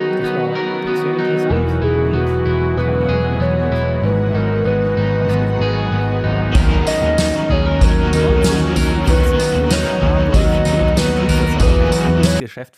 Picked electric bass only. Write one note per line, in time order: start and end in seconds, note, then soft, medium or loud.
1.50 1.78 E1 medium
1.82 2.10 E1 medium
2.14 2.41 E1 medium
2.45 2.73 E1 medium
2.77 3.04 E1 medium
3.09 3.36 E1 medium
3.39 3.67 E1 medium
3.71 3.99 E1 medium
4.02 4.30 G#1 loud
4.34 4.62 G#1 medium
4.65 4.93 G#1 medium
4.97 5.25 G#1 medium
5.28 5.56 G#1 medium
5.60 5.88 G#1 medium
5.91 6.20 G#1 medium
6.24 6.52 G#1 medium
6.55 6.83 D#2 loud
7.03 7.30 D#2 medium
7.50 7.78 D#2 loud
7.82 8.09 D#2 loud
8.12 8.41 D#2 medium
8.44 8.72 D#2 medium
8.76 9.04 D#2 medium
9.08 9.35 D#2 loud
9.55 9.83 D#2 loud
10.02 10.30 D#2 medium
10.34 10.62 D#2 loud
10.66 10.93 D#2 loud
10.97 11.25 D#2 medium
11.28 11.56 D#2 medium
11.60 11.88 E2 loud
12.08 12.36 E2 medium